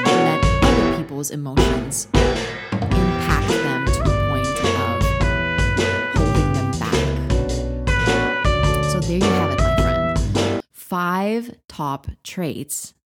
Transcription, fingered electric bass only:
0.00 0.36 B2 medium
0.43 0.60 F2 medium
0.62 0.88 E1 loud
1.57 1.71 E1 loud
2.15 2.28 E1 medium
2.91 3.33 E2 loud
3.38 3.48 G2 medium
3.48 3.82 E3 medium
3.87 4.04 B1 medium
4.05 4.44 G1 medium
4.44 4.61 E1 medium
4.63 4.96 F#2 medium
5.01 5.18 F2 medium
5.21 5.62 E2 loud
5.67 5.93 F#2 medium
6.16 6.24 G2 medium
6.25 6.34 A2 medium
6.35 6.68 G2 medium
6.73 6.90 E2 medium
6.93 7.26 C#2 medium
7.30 7.89 B1 medium
7.97 8.22 A1 medium
8.45 8.53 B1 medium
8.55 8.63 C#2 medium
8.63 9.04 D2 medium
9.02 9.19 B1 medium
9.21 9.54 F#2 medium
9.59 9.76 F2 medium
9.78 10.20 E2 loud
10.26 10.51 G2 medium

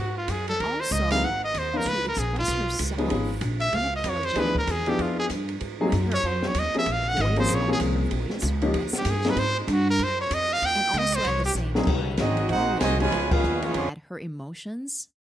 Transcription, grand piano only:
1.11 1.22 F#3 medium
1.11 1.22 A#3 medium
1.11 1.22 C4 medium
1.11 1.22 D#4 medium
1.11 1.22 G#4 medium
1.73 1.85 F3 medium
1.73 1.84 B3 medium
1.73 1.84 C#4 medium
1.73 1.85 D#4 medium
1.73 1.84 F4 medium
2.98 3.09 F3 medium
2.98 3.08 B3 medium
2.98 3.08 C#4 medium
2.98 3.09 D#4 medium
2.98 3.09 G#4 medium
3.10 3.28 F3 medium
3.10 3.28 B3 medium
3.10 3.28 C#4 medium
3.10 3.28 D#4 soft
3.10 3.28 G#4 medium
4.36 4.53 F3 medium
4.36 4.53 B3 medium
4.36 4.53 D4 medium
4.36 4.53 E4 medium
4.36 4.53 G#4 medium
4.87 5.28 F3 medium
4.87 5.28 B3 medium
4.87 5.28 D4 medium
4.87 5.28 E4 medium
4.87 5.28 G#4 medium
5.81 5.92 F#3 medium
5.81 5.92 A#3 medium
5.81 5.92 C4 medium
5.81 5.91 D#4 medium
5.81 5.91 G#4 loud
6.74 6.85 F3 medium
6.74 6.85 A#3 medium
6.74 6.85 C4 medium
6.74 6.85 C#4 medium
6.74 6.86 G#4 medium
7.37 7.66 F3 medium
7.37 7.66 A#3 medium
7.37 7.66 C4 medium
7.37 7.66 C#4 medium
7.37 7.66 G#4 medium
7.68 8.09 F3 medium
7.68 8.09 A#3 medium
7.68 8.09 C4 medium
7.68 8.09 C#4 medium
7.68 8.09 G#4 medium
8.62 8.73 F3 medium
8.62 8.73 A#3 medium
8.62 8.73 C#4 medium
8.62 8.73 D#4 medium
8.62 8.73 G4 medium
9.25 9.35 F#3 medium
9.25 9.36 A#3 medium
9.25 9.36 C4 medium
9.25 9.36 D#4 medium
9.25 9.36 G#4 medium
11.75 11.86 F#3 medium
11.75 11.86 A#3 medium
11.75 11.86 C4 medium
11.75 11.86 D#4 medium
11.75 11.86 G#4 medium
13.01 13.11 F3 medium
13.01 13.11 B3 medium
13.01 13.11 C#4 medium
13.01 13.11 D#4 medium
13.01 13.11 G#4 medium

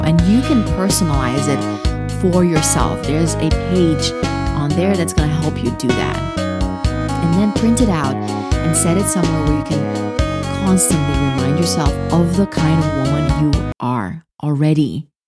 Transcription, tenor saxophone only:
0.43 0.69 D#4 medium
0.67 0.92 B3 medium
0.90 2.09 D#4 medium
2.56 2.80 C#4 loud
2.79 3.04 B3 medium
3.02 3.28 A#3 medium
3.27 3.50 G#3 medium
3.50 3.77 A#3 medium
3.75 4.23 B3 loud
4.24 4.67 C#4 medium
5.89 6.15 F#4 loud
6.13 6.37 E4 loud
6.37 6.62 D#4 medium
6.61 6.86 C#4 medium
6.85 7.08 D#4 medium
7.09 7.57 C#4 medium
7.55 8.03 B3 medium
8.28 8.54 C#4 medium
8.52 8.77 D#4 loud
8.75 9.01 E4 medium
9.00 9.25 D#4 medium
9.23 9.64 C#4 loud
9.65 9.73 C#4 medium
9.71 10.18 B3 medium
10.19 10.45 D#4 loud
10.43 10.68 C#4 medium
10.67 10.92 B3 medium
10.91 11.40 C#4 loud
11.39 11.87 B3 medium
11.86 12.33 A#3 medium
12.58 12.84 C#4 loud
12.82 13.08 D#4 medium
13.06 13.29 E4 medium
13.30 13.40 C#4 medium
13.54 13.72 D#4 medium

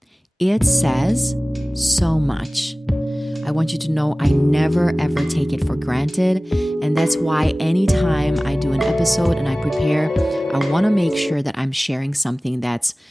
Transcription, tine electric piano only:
0.57 2.82 B2 medium
0.57 2.84 A3 medium
0.64 2.86 D4 medium
0.64 2.88 C#5 medium
2.87 4.24 B2 medium
2.87 4.25 A3 soft
2.87 4.23 D4 soft
2.92 4.27 C#5 medium
4.21 7.82 E3 medium
4.21 6.98 D4 medium
4.27 7.86 F#4 medium
4.27 6.50 G#4 medium
6.51 6.96 B3 medium
6.51 6.99 G#4 medium
6.97 7.86 D4 medium
6.97 7.84 B4 medium
7.88 8.54 C#3 medium
7.88 8.53 D3 medium
7.88 8.54 A3 medium
7.88 8.76 F#4 medium
7.88 8.75 D5 loud
8.79 9.67 A4 medium
8.79 9.66 E5 loud
9.70 10.09 F#4 medium
9.70 10.12 D5 medium
10.10 10.16 C5 medium
10.16 11.04 E4 medium
10.16 11.10 C#5 loud
11.07 11.34 C#4 medium
11.07 11.34 A4 medium

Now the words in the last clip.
It says so much. I want you to know I never ever take it for granted. And that's why anytime I do an episode and I prepare, I want to make sure that I'm sharing something that's